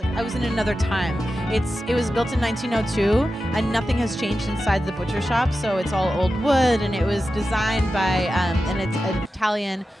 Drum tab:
CC |----------------|----------------|----------------|----------------|
SD |----o-------o---|----o-------o---|----o-------o---|----o-------o---|
T2 |-----o----o---oo|-----o--------oo|-----o----o---oo|-----o--------oo|
FT |o---o--o--o--o--|o---o--o--o--o--|o---o--o--o--o--|o---o--o--o--o--|
BD |o-------o-------|o-------o-------|o-------o-------|o-------o-------|

CC |----------------|x---------------|
SD |----o-------o---|----o-------o---|
T2 |-----o----o-----|------o-o-----o-|
FT |o---o--o--o---o-|o--o-o--o-oo--o-|
BD |o-------o-------|o-------o-------|